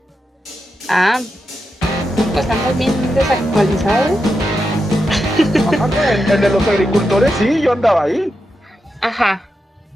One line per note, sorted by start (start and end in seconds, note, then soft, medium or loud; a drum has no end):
0.45 closed hi-hat medium
0.80 closed hi-hat medium
1.14 closed hi-hat medium
1.48 closed hi-hat medium
1.82 1.96 F1 medium
1.82 1.99 F2 medium
1.82 1.99 C3 medium
1.82 1.99 F3 medium
1.82 kick loud
1.82 open hi-hat medium
2.00 2.13 F1 medium
2.00 2.16 F2 medium
2.00 2.16 C3 medium
2.00 open hi-hat medium
2.17 2.31 F1 medium
2.17 2.33 F2 medium
2.17 2.33 C3 medium
2.17 snare loud
2.17 open hi-hat medium
2.34 2.47 F1 medium
2.34 2.49 F2 medium
2.34 2.50 C3 medium
2.34 kick medium
2.34 open hi-hat medium
2.43 kick medium
2.51 2.65 F1 medium
2.51 2.67 F2 medium
2.51 2.68 C3 loud
2.51 2.68 F3 loud
2.51 kick medium
2.51 open hi-hat medium
2.69 2.82 F1 medium
2.69 2.84 F2 medium
2.69 2.84 C3 medium
2.69 open hi-hat medium
2.87 2.99 D#2 medium
2.87 3.02 F2 medium
2.87 3.02 C3 medium
2.87 snare loud
2.87 open hi-hat medium
3.04 3.16 F1 medium
3.04 3.19 F2 medium
3.04 3.19 C3 medium
3.04 open hi-hat medium
3.20 3.33 D#2 medium
3.20 3.36 D#3 medium
3.20 3.36 A#3 medium
3.20 3.36 D#4 medium
3.20 kick loud
3.20 open hi-hat medium
3.37 3.50 D#2 medium
3.37 3.52 D#3 medium
3.37 3.53 A#3 medium
3.37 open hi-hat medium
3.54 3.80 D#2 medium
3.54 3.69 D#3 medium
3.54 3.69 A#3 medium
3.54 snare loud
3.54 open hi-hat medium
3.70 3.86 D#3 medium
3.70 3.87 A#3 medium
3.70 kick medium
3.70 open hi-hat medium
3.81 kick medium
3.88 4.02 G2 medium
3.88 4.04 D#3 medium
3.88 4.04 A#3 medium
3.88 4.05 D#4 loud
3.88 kick medium
3.88 open hi-hat medium
4.06 4.18 D#2 medium
4.06 4.21 D#3 medium
4.06 4.21 A#3 medium
4.06 open hi-hat medium
4.24 4.36 G1 medium
4.24 4.38 D#3 medium
4.24 4.39 A#3 medium
4.24 snare loud
4.24 open hi-hat medium
4.40 4.53 G#1 medium
4.40 4.56 G#2 medium
4.40 4.56 D#3 loud
4.40 4.56 G#3 medium
4.40 kick medium
4.40 open hi-hat medium
4.57 4.69 G#1 medium
4.57 4.73 G#2 medium
4.57 4.73 D#3 medium
4.57 4.74 G#3 medium
4.57 open hi-hat medium
4.74 4.86 G#1 medium
4.74 4.89 G#2 medium
4.74 4.90 D#3 medium
4.74 open hi-hat medium
4.91 5.04 G#1 medium
4.91 5.06 G#2 medium
4.91 5.06 D#3 medium
4.91 snare loud
4.91 open hi-hat medium
5.07 5.20 G#1 medium
5.07 5.23 G#2 medium
5.07 5.23 D#3 medium
5.07 kick medium
5.07 open hi-hat medium
5.16 kick medium
5.24 5.37 G#1 medium
5.24 5.40 G#2 medium
5.24 5.41 D#3 loud
5.24 5.41 G#3 medium
5.24 kick medium
5.24 open hi-hat medium
5.41 5.55 G#1 medium
5.41 5.56 G#2 medium
5.41 5.57 D#3 medium
5.41 open hi-hat medium
5.58 5.71 F2 medium
5.58 5.73 G#2 medium
5.58 5.74 D#3 medium
5.58 snare loud
5.58 open hi-hat medium
5.76 5.88 G#1 medium
5.76 5.90 G#2 medium
5.76 5.90 D#3 medium
5.76 open hi-hat medium
5.92 6.04 C2 loud
5.92 6.07 C3 medium
5.92 6.08 G3 medium
5.92 6.08 C4 medium
5.92 kick loud
5.92 snare medium
6.09 6.21 C2 medium
6.09 6.24 C3 medium
6.09 6.24 G3 medium
6.26 6.51 C2 medium
6.26 6.41 C3 medium
6.26 6.42 G3 medium
6.26 snare medium
6.43 6.58 C3 medium
6.43 6.58 G3 medium
6.43 snare medium
6.59 6.72 D#2 medium
6.59 6.75 C3 medium
6.59 6.76 G3 medium
6.59 6.76 C4 loud
6.59 kick loud
6.59 snare medium
6.77 6.89 C2 medium
6.77 6.92 C3 medium
6.77 6.92 G3 medium
6.93 7.06 A#1 medium
6.93 7.09 C3 medium
6.93 7.09 G3 medium
6.93 snare loud
7.10 7.23 C2 medium
7.10 7.26 C3 medium
7.10 7.26 G3 medium
7.10 snare medium
7.26 7.43 F1 medium
7.26 7.40 F2 medium
7.26 7.41 C3 medium
7.26 7.41 F3 loud
7.26 kick loud
7.26 crash medium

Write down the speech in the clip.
Ah, pues andas bien desactualizado, ¿eh? Ah, no, el, de los agricultores sí, yo andaba ahí. Ajá.